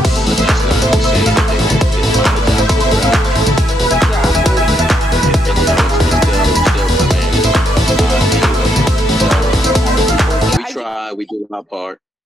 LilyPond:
<<
  \new Staff \with { instrumentName = "Supersaw synth" } { \time 4/4 \key a \minor \tempo 4 = 136 <c'' e''>16 a'16 a'16 <c'' e''>16 a'16 <b' d''>16 a'16 <c'' e''>16 a'16 <c'' e''>16 a'16 <a' f''>16 a'16 <c'' e''>16 a'16 a'16 | <c'' e''>16 a'16 a'16 <c'' e''>16 a'16 <b' d''>16 a'16 <c'' e''>16 a'16 <c'' e''>16 a'16 <a' f''>16 a'16 <c'' e''>16 a'16 a'16 | <e'' gis''>16 b'16 b'16 <e'' gis''>16 b'16 <gis' f''>16 b'16 <e'' gis''>16 b'16 <e'' gis''>16 b'16 <e'' a''>16 b'16 <e'' gis''>16 b'16 b'16 | <e'' gis''>16 b'16 b'16 <e'' gis''>16 b'16 <gis' f''>16 b'16 <e'' gis''>16 b'16 <e'' a''>16 b'16 <gis'' b''>16 b'16 <gis'' b''>16 b'16 b'16 |
<c'' e''>16 a'16 a'16 <c'' e''>16 a'16 <b' d''>16 a'16 <c'' e''>16 a'16 <c'' e''>16 a'16 <a' f''>16 a'16 <c'' e''>16 a'16 a'16 | <c'' e''>16 a'16 a'16 <c'' e''>16 a'16 <b' d''>16 a'16 <c'' e''>16 a'16 <c'' e''>16 a'16 <a' f''>16 a'16 <c'' e''>16 a'16 a'16 | }
  \new Staff \with { instrumentName = "String section" } { \time 4/4 \key a \minor << { e'1~ | e'1~ | e'1 | d'1 |
e'1~ | e'1 | } \\ { <c a b>1~ | <c a b>1 | <b, e gis>1~ | <b, e gis>1 |
<c a b>1~ | <c a b>1 | } >> }
  \new Staff \with { instrumentName = "Analog synth bass" } { \clef bass \time 4/4 \key a \minor r8 a,,16 a,,16 r8 a,,16 a,,16 r8 g,,16 a,,16 r8 a,,16 a,,16 | r8 a,,16 a,,16 r8 a,,16 a,,16 r8 g,,16 a,,16 r8 a,,16 a,,16 | r8 e,,16 e,,16 r8 e,,16 e,,16 r8 d,,16 e,,16 r8 e,,16 e,,16 | r8 e,,16 e,,16 r8 e,,16 e,,16 r8 d,,16 e,,16 r8 e,,16 d,,16 |
r8 a,,16 a,,16 r8 a,,16 a,,16 r8 g,,16 a,,16 r8 a,,16 a,,16 | r8 a,,16 a,,16 r8 a,,16 a,,16 r8 g,,16 a,,16 r8 a,,16 a,,16 | }
  \new DrumStaff \with { instrumentName = "Drums" } \drummode { \time 4/4 <cymc hh bd cymr tamb>16 <hh tamb>16 hho16 <hh tamb>16 <hc hh bd cymr tamb>16 <hh tamb>16 <hho bd>16 <hh tamb>16 <hh bd cymr tamb>16 <hh tamb>16 hho16 <hh tamb>16 <hc hh bd cymr tamb>16 <hh tamb>16 hho16 <hh tamb toml>16 | <hh bd cymr tamb>16 <hh tamb>16 hho16 <hh tamb>16 <hc hh bd cymr tamb>16 <hh tamb>16 <hho bd>16 <hh tamb>16 <hh bd cymr tamb>16 <hh tamb>16 hho16 <hh tamb>16 <hc hh bd cymr tamb>16 <hh tamb>16 hho16 <hh tamb toml>16 | <hh bd cymr tamb>16 <hh tamb>16 hho16 <hh tamb>16 <hc hh bd cymr tamb>16 <hh tamb>16 <hho bd>16 <hh tamb>16 <hh bd cymr tamb>16 <hh tamb>16 hho16 <hh tamb>16 <hc hh bd cymr tamb>16 <hh tamb>16 hho16 <hh tamb toml>16 | <hh bd cymr tamb>16 <hh tamb>16 hho16 <hh tamb>16 <hc hh bd cymr tamb>16 <hh tamb>16 <hho bd>16 <hh tamb>16 <hh bd cymr tamb>16 <hh tamb>16 hho16 <hh tamb>16 <hc hh bd cymr tamb>16 <hh tamb>16 hho16 <hh tamb toml>16 |
<hh bd cymr tamb>16 <hh tamb>16 hho16 <hh tamb>16 <hc hh bd cymr tamb>16 <hh tamb>16 <hho bd>16 <hh tamb>16 <hh bd cymr tamb>16 <hh tamb>16 hho16 <hh tamb>16 <hc hh bd cymr tamb>16 <hh tamb>16 hho16 <hh tamb toml>16 | <hh bd cymr tamb>16 <hh tamb>16 hho16 <hh tamb>16 <hc hh bd cymr tamb>16 <hh tamb>16 <hho bd>16 <hh tamb>16 <hh bd cymr tamb>16 <hh tamb>16 hho16 <hh tamb>16 <hc hh bd cymr tamb>16 <hh tamb>16 hho16 <hh tamb toml>16 | }
>>